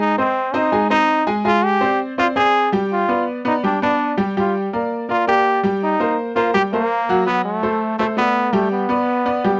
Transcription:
0.00 0.11 G#3 medium
0.00 0.17 D#4 loud
0.00 0.11 G#4 medium
0.00 0.11 G#5 medium
0.18 0.48 C4 medium
0.18 0.57 C4 medium
0.18 0.48 C5 medium
0.18 0.48 D#5 medium
0.54 0.69 C4 medium
0.54 0.90 D#4 loud
0.54 0.69 C5 medium
0.54 0.69 D#5 medium
0.72 0.87 G#3 medium
0.72 0.87 G#4 medium
0.72 0.87 G#5 medium
0.90 1.20 C4 medium
0.90 1.25 D#4 loud
0.90 1.20 C5 medium
0.90 1.21 D#5 medium
1.27 1.42 G#3 medium
1.27 1.42 G#4 medium
1.27 1.42 G#5 medium
1.45 1.75 G#3 medium
1.45 1.66 F4 loud
1.45 1.75 G#4 medium
1.45 1.75 G#5 medium
1.65 2.00 G4 loud
1.81 2.11 C4 medium
1.81 2.11 C5 medium
1.81 2.11 D5 medium
2.18 2.33 C4 medium
2.18 2.27 F4 loud
2.18 2.33 C5 medium
2.18 2.33 D5 medium
2.36 2.66 C4 medium
2.36 2.70 G#4 loud
2.36 2.66 C5 medium
2.36 2.66 D5 medium
2.72 3.02 G3 medium
2.72 3.03 G4 medium
2.72 3.03 G5 medium
2.92 3.25 F4 loud
3.08 3.38 B3 medium
3.08 3.39 B4 medium
3.08 3.39 D5 medium
3.45 3.60 B3 medium
3.45 3.56 D#4 medium
3.45 3.60 B4 medium
3.45 3.60 D5 medium
3.63 3.78 G3 medium
3.63 3.81 D4 medium
3.63 3.79 G4 medium
3.63 3.79 G5 medium
3.82 4.12 B3 medium
3.82 4.16 D4 loud
3.82 4.12 B4 medium
3.82 4.12 D5 medium
4.17 4.33 G3 medium
4.17 4.33 G4 medium
4.17 4.33 G5 medium
4.37 4.67 G3 medium
4.37 4.55 F4 medium
4.37 4.67 G4 medium
4.37 4.67 G5 medium
4.73 5.03 A#3 medium
4.73 5.03 A#4 medium
4.73 5.03 D5 medium
5.09 5.24 A#3 medium
5.09 5.27 F4 loud
5.09 5.24 A#4 medium
5.09 5.24 D5 medium
5.27 5.57 A#3 medium
5.27 5.62 G4 loud
5.27 5.57 A#4 medium
5.27 5.57 D5 medium
5.63 5.93 G3 medium
5.63 5.93 G4 medium
5.63 5.94 G5 medium
5.84 6.16 D#4 loud
6.00 6.29 A#3 medium
6.00 6.30 A#4 medium
6.00 6.30 C5 medium
6.36 6.51 A#3 medium
6.36 6.53 F4 medium
6.36 6.51 A#4 medium
6.36 6.51 C5 medium
6.54 6.69 G3 medium
6.54 6.62 G4 loud
6.54 6.69 G4 medium
6.54 6.69 G5 medium
6.73 7.23 A#3 loud
6.73 7.02 A#3 medium
6.73 7.03 A#4 medium
6.73 7.03 C5 medium
7.09 7.24 F#3 medium
7.09 7.24 F#4 medium
7.09 7.24 F#5 medium
7.26 7.56 F#3 medium
7.26 7.43 B3 loud
7.26 7.57 F#4 medium
7.26 7.57 F#5 medium
7.45 7.96 A3 medium
7.63 7.93 A3 medium
7.63 7.93 A4 medium
7.63 7.93 C5 medium
7.99 8.07 A3 medium
7.99 8.14 A3 medium
7.99 8.15 A4 medium
7.99 8.15 C5 medium
8.17 8.47 A3 medium
8.17 8.56 B3 loud
8.17 8.47 A4 medium
8.17 8.47 D5 medium
8.53 8.83 G3 medium
8.53 8.71 A3 medium
8.53 8.83 G4 medium
8.53 8.83 G5 medium
8.72 9.60 B3 medium
8.89 9.19 B3 medium
8.89 9.20 B4 medium
8.89 9.20 D5 medium
9.26 9.41 B3 medium
9.26 9.41 B4 medium
9.26 9.41 D5 medium
9.44 9.59 G3 medium
9.44 9.59 G4 medium
9.44 9.59 G5 medium

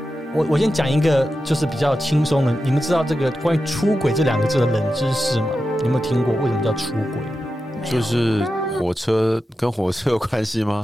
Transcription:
0.00 8.36 D#3 medium
0.00 3.80 A#3 medium
0.00 8.36 D4 medium
0.00 8.36 G4 medium
3.83 8.37 C4 medium
3.83 4.23 G4 loud
4.26 4.71 C5 loud
4.69 4.97 D5 loud
4.98 5.56 C5 loud
5.55 6.11 A4 loud
6.12 7.22 G4 medium
8.40 8.81 D#3 medium
8.40 8.81 A#3 medium
8.40 8.81 D4 medium
8.40 8.81 G4 loud
8.40 8.81 G4 medium

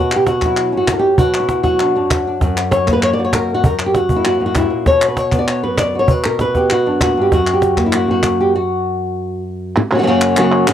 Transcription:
0.00 0.73 B2 medium
0.00 0.16 F#4 medium
0.12 clap medium
0.16 0.26 G4 medium
0.27 0.76 F#4 medium
0.27 cajon slap medium
0.41 1.43 F#3 medium
0.41 cajon bass medium
0.41 cajon slap soft
0.41 clap medium
0.46 1.08 E4 medium
0.57 clap medium
0.72 1.18 F#2 soft
0.72 1.21 C#4 soft
0.77 0.93 F#4 medium
0.88 cajon slap medium
0.88 clap medium
0.93 0.98 A#4 medium
0.99 1.18 G4 medium
1.18 1.95 B2 medium
1.18 1.48 F#4 medium
1.18 cajon bass medium
1.34 clap medium
1.40 1.80 E4 medium
1.49 1.62 F#4 medium
1.49 cajon slap medium
1.63 2.86 F#3 soft
1.63 2.41 F#4 medium
1.63 cajon bass medium
1.63 cajon slap soft
1.80 1.95 D4 soft
1.80 clap medium
1.96 2.41 F#2 medium
1.96 2.26 D4 soft
2.11 cajon bass medium
2.11 cajon slap medium
2.11 clap medium
2.27 2.40 D4 soft
2.41 3.17 F#2 medium
2.41 2.56 F#4 soft
2.41 cajon bass medium
2.41 cajon slap soft
2.57 3.19 F#4 soft
2.57 clap medium
2.71 2.92 C#5 medium
2.71 cajon slap medium
2.87 3.62 A#3 medium
2.87 cajon bass medium
2.87 cajon slap soft
2.87 clap medium
2.93 3.02 B4 medium
3.03 3.13 C#5 medium
3.03 clap medium
3.13 3.23 D5 medium
3.19 3.62 F#2 medium
3.19 3.54 F#4 soft
3.24 3.34 C#5 medium
3.33 3.54 A#4 medium
3.33 cajon slap medium
3.33 clap medium
3.49 cajon slap soft
3.54 3.64 F#4 medium
3.63 4.39 F#2 medium
3.63 3.95 A#4 medium
3.63 cajon bass medium
3.79 clap medium
3.86 3.95 G4 medium
3.94 4.25 F#4 medium
3.94 cajon slap medium
4.09 4.84 A#3 medium
4.09 4.41 C#4 soft
4.09 cajon bass medium
4.16 4.56 E4 medium
4.25 4.45 F#4 medium
4.25 clap medium
4.40 4.56 F#2 medium
4.40 4.90 C#4 soft
4.46 4.86 F#4 medium
4.55 4.70 G2 soft
4.55 4.87 E4 medium
4.55 cajon bass medium
4.55 cajon slap medium
4.55 clap medium
4.70 4.86 A#2 medium
4.70 cajon slap soft
4.86 5.63 B2 medium
4.86 5.07 C#5 medium
4.86 cajon bass medium
4.86 cajon slap soft
5.02 5.95 F#4 soft
5.02 clap medium
5.08 5.18 B4 medium
5.17 5.38 C#5 medium
5.17 cajon slap medium
5.32 6.07 B3 soft
5.32 cajon bass medium
5.32 clap medium
5.39 5.49 D5 medium
5.48 5.63 C#5 medium
5.48 clap medium
5.63 6.09 F#2 medium
5.63 5.78 B4 medium
5.77 5.99 D5 medium
5.77 cajon slap medium
5.77 clap medium
5.93 6.56 F#4 soft
5.93 cajon slap soft
5.99 6.10 C#5 medium
6.08 6.85 B2 medium
6.08 6.25 B4 medium
6.08 cajon bass medium
6.24 6.40 A#4 medium
6.24 clap medium
6.39 6.71 B4 medium
6.39 cajon slap medium
6.54 7.29 B3 soft
6.54 6.71 G4 medium
6.54 cajon bass medium
6.54 cajon slap soft
6.70 7.01 F#4 medium
6.70 clap medium
6.86 7.01 F#2 medium
6.86 7.30 D4 soft
7.01 7.16 A#2 medium
7.01 7.32 F#4 medium
7.01 cajon bass medium
7.01 cajon slap medium
7.01 clap medium
7.16 7.32 G2 medium
7.16 cajon slap soft
7.21 7.31 G4 medium
7.32 8.07 F#2 medium
7.32 7.83 F#4 medium
7.32 cajon bass medium
7.32 cajon slap soft
7.47 8.53 C#4 soft
7.47 clap medium
7.53 7.83 G4 medium
7.62 cajon slap medium
7.77 8.52 A#3 medium
7.77 cajon bass medium
7.77 cajon slap soft
7.77 clap medium
7.86 8.24 E4 medium
7.93 8.09 F#4 medium
7.93 clap medium
8.08 9.76 F#2 medium
8.08 8.54 F#4 medium
8.23 cajon slap medium
8.23 clap medium
8.38 8.55 G4 medium
8.38 cajon slap soft
8.55 9.42 F#4 medium
9.77 muted nylon-string guitar stroke medium
9.92 9.96 C#3 medium
9.92 9.95 F#3 soft
9.92 9.94 A#3 soft
9.92 9.94 C#4 soft
9.92 9.94 F#4 medium
9.92 9.98 F#4 medium
9.98 10.01 C#3 medium
9.98 10.02 F#3 medium
9.98 10.02 A#3 medium
9.98 10.03 C#4 medium
9.98 10.03 F#4 medium
10.02 10.06 C#3 medium
10.02 10.06 F#3 medium
10.02 10.07 A#3 medium
10.02 10.07 C#4 medium
10.02 10.07 F#4 medium
10.07 10.36 F#2 medium
10.07 10.37 C#3 medium
10.07 10.37 F#3 medium
10.07 10.37 A#3 medium
10.07 10.37 C#4 medium
10.07 10.37 F#4 medium
10.21 clap medium
10.37 10.67 F#2 medium
10.37 10.67 C#3 medium
10.37 10.67 F#3 medium
10.37 10.67 A#3 medium
10.37 10.67 C#4 medium
10.37 10.68 F#4 medium
10.37 clap medium
10.67 muted nylon-string guitar stroke medium
10.67 clap medium

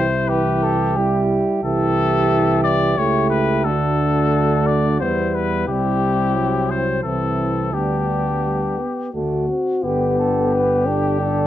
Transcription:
0.00 1.46 C2 soft
0.00 0.67 E4 soft
0.00 0.30 C5 medium
0.28 0.98 E3 soft
0.28 1.29 G4 medium
0.28 0.64 B4 medium
0.63 0.97 A4 soft
0.96 1.63 G3 soft
0.96 1.60 E4 soft
0.96 1.63 G4 soft
1.63 2.94 C2 soft
1.63 3.00 E3 medium
1.63 2.94 E4 medium
1.63 2.94 G4 medium
1.63 2.60 A4 medium
2.64 2.99 D5 medium
2.97 3.66 C#2 soft
2.97 3.65 A3 soft
2.97 3.64 E4 soft
2.97 3.68 G4 soft
2.97 3.29 C#5 medium
3.30 3.66 B4 medium
3.64 5.00 D2 soft
3.64 4.98 A3 soft
3.64 5.03 D4 soft
3.64 5.03 F#4 soft
3.64 4.68 A4 medium
4.66 4.99 D5 medium
5.00 5.67 E2 soft
5.00 5.66 G3 soft
5.00 5.68 B3 soft
5.00 5.68 E4 soft
5.00 5.36 C5 medium
5.34 5.67 B4 medium
5.67 7.01 C2 soft
5.67 6.37 G3 soft
5.67 7.02 C4 soft
5.67 6.88 E4 soft
5.67 6.72 G4 medium
6.36 7.05 F#3 soft
6.70 7.03 C5 soft
7.03 7.75 C2 soft
7.03 7.75 E3 soft
7.03 7.72 C4 soft
7.03 7.75 E4 soft
7.03 7.75 A4 soft
7.73 8.85 D2 soft
7.73 8.27 G3 soft
7.73 8.83 B3 soft
7.73 8.85 D4 soft
7.73 9.14 G4 soft
8.44 8.80 G3 soft
8.79 9.13 B3 soft
9.14 9.49 D2 soft
9.14 9.48 A3 soft
9.14 9.49 D4 soft
9.14 9.85 F#4 soft
9.49 9.83 C4 soft
9.84 11.46 G1 soft
9.84 11.46 D3 soft
9.84 10.88 B3 soft
9.84 11.46 G4 soft
9.84 10.16 G4 soft
10.19 10.55 A4 soft
10.53 10.86 B4 soft
10.86 11.20 D4 soft
10.86 11.20 G4 soft
11.20 11.46 D4 soft
11.20 11.46 A4 soft

